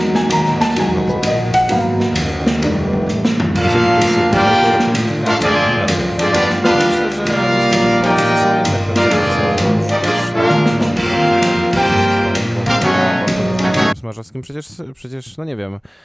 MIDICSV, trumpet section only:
0, 0, Header, 1, 2, 480
1, 0, Start_track
1, 0, Tempo, 463320
1, 1752, Time_signature, 4, 2, 24, 8
1, 14428, End_track
2, 0, Start_track
2, 0, Title_t, "Trumpet section"
2, 0, Program_c, 0, 61
2, 3692, Note_on_c, 0, 69, 88
2, 3692, Note_on_c, 0, 77, 100
2, 3695, Note_on_c, 0, 62, 87
2, 3697, Note_on_c, 0, 70, 82
2, 4443, Note_off_c, 0, 69, 0
2, 4443, Note_off_c, 0, 77, 0
2, 4445, Note_off_c, 0, 62, 0
2, 4446, Note_off_c, 0, 70, 0
2, 4499, Note_on_c, 0, 65, 106
2, 4499, Note_on_c, 0, 74, 106
2, 4502, Note_on_c, 0, 70, 98
2, 4506, Note_on_c, 0, 79, 122
2, 5084, Note_off_c, 0, 65, 0
2, 5084, Note_off_c, 0, 74, 0
2, 5085, Note_off_c, 0, 70, 0
2, 5087, Note_off_c, 0, 79, 0
2, 5458, Note_on_c, 0, 69, 94
2, 5458, Note_on_c, 0, 70, 95
2, 5461, Note_on_c, 0, 62, 89
2, 5463, Note_on_c, 0, 77, 104
2, 5524, Note_off_c, 0, 69, 0
2, 5524, Note_off_c, 0, 70, 0
2, 5527, Note_off_c, 0, 62, 0
2, 5528, Note_off_c, 0, 77, 0
2, 5621, Note_on_c, 0, 60, 90
2, 5622, Note_on_c, 0, 65, 92
2, 5622, Note_on_c, 0, 68, 92
2, 5622, Note_on_c, 0, 74, 106
2, 6055, Note_off_c, 0, 60, 0
2, 6055, Note_off_c, 0, 65, 0
2, 6055, Note_off_c, 0, 68, 0
2, 6055, Note_off_c, 0, 74, 0
2, 6415, Note_on_c, 0, 65, 75
2, 6415, Note_on_c, 0, 68, 73
2, 6418, Note_on_c, 0, 60, 73
2, 6420, Note_on_c, 0, 74, 89
2, 6553, Note_off_c, 0, 65, 0
2, 6553, Note_off_c, 0, 68, 0
2, 6554, Note_off_c, 0, 60, 0
2, 6556, Note_off_c, 0, 74, 0
2, 6570, Note_on_c, 0, 74, 98
2, 6573, Note_on_c, 0, 59, 84
2, 6575, Note_on_c, 0, 65, 83
2, 6575, Note_on_c, 0, 67, 88
2, 6711, Note_off_c, 0, 74, 0
2, 6713, Note_off_c, 0, 59, 0
2, 6715, Note_off_c, 0, 65, 0
2, 6715, Note_off_c, 0, 67, 0
2, 6883, Note_on_c, 0, 67, 95
2, 6887, Note_on_c, 0, 71, 96
2, 6888, Note_on_c, 0, 62, 100
2, 6888, Note_on_c, 0, 77, 106
2, 7326, Note_off_c, 0, 67, 0
2, 7328, Note_off_c, 0, 71, 0
2, 7328, Note_off_c, 0, 77, 0
2, 7329, Note_off_c, 0, 62, 0
2, 7533, Note_on_c, 0, 70, 85
2, 7535, Note_on_c, 0, 63, 85
2, 7538, Note_on_c, 0, 77, 104
2, 7540, Note_on_c, 0, 74, 89
2, 8284, Note_off_c, 0, 70, 0
2, 8285, Note_off_c, 0, 63, 0
2, 8286, Note_off_c, 0, 77, 0
2, 8287, Note_off_c, 0, 74, 0
2, 8326, Note_on_c, 0, 63, 107
2, 8326, Note_on_c, 0, 79, 120
2, 8327, Note_on_c, 0, 74, 103
2, 8330, Note_on_c, 0, 70, 103
2, 8958, Note_off_c, 0, 63, 0
2, 8959, Note_off_c, 0, 74, 0
2, 8959, Note_off_c, 0, 79, 0
2, 8960, Note_off_c, 0, 70, 0
2, 9283, Note_on_c, 0, 70, 96
2, 9284, Note_on_c, 0, 63, 89
2, 9285, Note_on_c, 0, 77, 104
2, 9286, Note_on_c, 0, 74, 96
2, 9426, Note_off_c, 0, 70, 0
2, 9427, Note_off_c, 0, 63, 0
2, 9427, Note_off_c, 0, 77, 0
2, 9428, Note_off_c, 0, 74, 0
2, 9448, Note_on_c, 0, 68, 93
2, 9449, Note_on_c, 0, 60, 92
2, 9450, Note_on_c, 0, 65, 94
2, 9452, Note_on_c, 0, 74, 101
2, 9920, Note_off_c, 0, 68, 0
2, 9921, Note_off_c, 0, 60, 0
2, 9921, Note_off_c, 0, 65, 0
2, 9922, Note_off_c, 0, 74, 0
2, 10252, Note_on_c, 0, 67, 72
2, 10255, Note_on_c, 0, 58, 69
2, 10257, Note_on_c, 0, 63, 77
2, 10257, Note_on_c, 0, 74, 84
2, 10319, Note_off_c, 0, 67, 0
2, 10322, Note_off_c, 0, 58, 0
2, 10323, Note_off_c, 0, 63, 0
2, 10323, Note_off_c, 0, 74, 0
2, 10412, Note_on_c, 0, 58, 78
2, 10417, Note_on_c, 0, 68, 83
2, 10419, Note_on_c, 0, 65, 84
2, 10419, Note_on_c, 0, 74, 95
2, 10553, Note_off_c, 0, 58, 0
2, 10556, Note_off_c, 0, 68, 0
2, 10558, Note_off_c, 0, 65, 0
2, 10558, Note_off_c, 0, 74, 0
2, 10728, Note_on_c, 0, 62, 87
2, 10729, Note_on_c, 0, 68, 85
2, 10731, Note_on_c, 0, 77, 100
2, 10736, Note_on_c, 0, 70, 95
2, 11168, Note_off_c, 0, 62, 0
2, 11168, Note_off_c, 0, 68, 0
2, 11169, Note_off_c, 0, 77, 0
2, 11172, Note_off_c, 0, 70, 0
2, 11358, Note_on_c, 0, 70, 88
2, 11360, Note_on_c, 0, 60, 83
2, 11361, Note_on_c, 0, 67, 86
2, 11361, Note_on_c, 0, 77, 102
2, 12115, Note_off_c, 0, 70, 0
2, 12116, Note_off_c, 0, 60, 0
2, 12116, Note_off_c, 0, 77, 0
2, 12117, Note_off_c, 0, 67, 0
2, 12174, Note_on_c, 0, 70, 102
2, 12175, Note_on_c, 0, 65, 99
2, 12175, Note_on_c, 0, 72, 107
2, 12178, Note_on_c, 0, 79, 124
2, 12801, Note_off_c, 0, 70, 0
2, 12802, Note_off_c, 0, 65, 0
2, 12802, Note_off_c, 0, 72, 0
2, 12804, Note_off_c, 0, 79, 0
2, 13129, Note_on_c, 0, 70, 90
2, 13130, Note_on_c, 0, 67, 93
2, 13131, Note_on_c, 0, 60, 84
2, 13131, Note_on_c, 0, 77, 106
2, 13196, Note_off_c, 0, 70, 0
2, 13197, Note_off_c, 0, 67, 0
2, 13198, Note_off_c, 0, 60, 0
2, 13198, Note_off_c, 0, 77, 0
2, 13289, Note_on_c, 0, 66, 86
2, 13290, Note_on_c, 0, 73, 99
2, 13292, Note_on_c, 0, 57, 88
2, 13296, Note_on_c, 0, 63, 87
2, 13727, Note_off_c, 0, 66, 0
2, 13727, Note_off_c, 0, 73, 0
2, 13728, Note_off_c, 0, 57, 0
2, 13731, Note_off_c, 0, 63, 0
2, 14108, Note_on_c, 0, 63, 76
2, 14111, Note_on_c, 0, 73, 83
2, 14112, Note_on_c, 0, 57, 72
2, 14118, Note_on_c, 0, 66, 75
2, 14171, Note_off_c, 0, 63, 0
2, 14174, Note_off_c, 0, 57, 0
2, 14174, Note_off_c, 0, 73, 0
2, 14179, Note_off_c, 0, 66, 0
2, 14256, Note_on_c, 0, 63, 81
2, 14256, Note_on_c, 0, 73, 100
2, 14257, Note_on_c, 0, 57, 85
2, 14262, Note_on_c, 0, 66, 78
2, 14395, Note_off_c, 0, 63, 0
2, 14395, Note_off_c, 0, 73, 0
2, 14396, Note_off_c, 0, 57, 0
2, 14400, Note_off_c, 0, 66, 0
2, 14428, End_track
0, 0, End_of_file